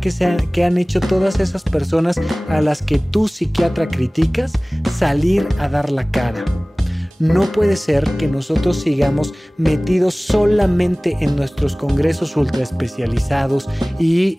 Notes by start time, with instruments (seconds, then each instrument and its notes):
0.07 fingered electric bass A#1, closed hi-hat
0.25 clean electric guitar G#3 D4 G4 C5
0.39 fingered electric bass F1, kick, closed hi-hat
0.56 closed hi-hat
0.70 closed hi-hat
0.89 fingered electric bass G#1
1.02 fingered electric bass C2, clean electric guitar G#3 D#4 F4 C5, snare, clap, closed hi-hat
1.20 clean electric guitar G#3 D#4 F4 C5, closed hi-hat
1.35 fingered electric bass F2, kick, closed hi-hat
1.66 fingered electric bass F2, kick, closed hi-hat
1.98 closed hi-hat
2.16 fingered electric bass D#2, clean electric guitar G#3 D#4 F4 C5
2.30 clean electric guitar G#3 D#4 F4 C5, snare, clap, closed hi-hat
2.48 fingered electric bass F2, clean electric guitar G#3 D#4 F4 C5
2.62 closed hi-hat
2.80 fingered electric bass G1
2.94 fingered electric bass F1, kick, closed hi-hat
3.12 closed hi-hat
3.26 closed hi-hat
3.44 fingered electric bass G#1
3.57 fingered electric bass C2, clean electric guitar G#3 D#4 F4 C5, snare, clap, closed hi-hat
3.76 clean electric guitar G#3 D#4 F4 C5, closed hi-hat
3.90 fingered electric bass F2, closed hi-hat
4.22 fingered electric bass D#2, kick, closed hi-hat
4.54 kick, closed hi-hat
4.72 fingered electric bass D#2
4.85 fingered electric bass A#1, snare, clap, closed hi-hat
5.18 fingered electric bass G#1, closed hi-hat
5.38 clean electric guitar G#3 D#4 F4 C5
5.50 fingered electric bass F1, kick, closed hi-hat
5.82 closed hi-hat
6.01 fingered electric bass G#1
6.14 fingered electric bass C2, clean electric guitar G#3 D#4 F4 C5, snare, clap, closed hi-hat
6.34 clean electric guitar G#3 D#4 F4 C5
6.46 fingered electric bass F2, kick, closed hi-hat
6.78 fingered electric bass F2, kick, closed hi-hat
7.10 closed hi-hat
7.28 fingered electric bass D#2, clean electric guitar G#3 D#4 F4 C5
7.42 clean electric guitar G#3 D#4, snare, clap, closed hi-hat
7.46 clean electric guitar F4 C5
7.60 fingered electric bass F2, clean electric guitar G#3 D#4 F4 C5
7.73 closed hi-hat
7.92 fingered electric bass G#1
8.06 fingered electric bass A#1, clean electric guitar G#3 D4 G4 C5, kick, snare, crash
8.56 fingered electric bass A#1, clean electric guitar G#3 D4 G4 C5, kick, snare
9.01 fingered electric bass A#1, clean electric guitar G#3 D4 G4 C5, kick, snare
9.65 fingered electric bass A#1, clean electric guitar G#3 D4 G4 C5, kick, snare
10.29 fingered electric bass A#1, clean electric guitar G#3 D4 G4 C5, kick, snare, crash
10.61 fingered electric bass F1, tonewheel organ G#3 C4 D#4 G4, kick, closed hi-hat
10.94 closed hi-hat
11.11 fingered electric bass G#1
11.25 fingered electric bass C2, snare, closed hi-hat
11.57 fingered electric bass F2, kick, closed hi-hat
11.89 fingered electric bass F2, kick, closed hi-hat
12.21 closed hi-hat
12.39 fingered electric bass D#2
12.53 snare, closed hi-hat
12.71 fingered electric bass F2
12.85 closed hi-hat
13.04 fingered electric bass G1
13.17 fingered electric bass F1, kick, closed hi-hat
13.49 closed hi-hat
13.67 fingered electric bass G#1
13.80 fingered electric bass C2, snare, closed hi-hat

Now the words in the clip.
qué, se han hecho todas esas personas a las que tú psiquiatra criticas? Salir a dar la cara. No puede ser que nosotros sigamos metidos solamente en nuestros congresos ultra especializados y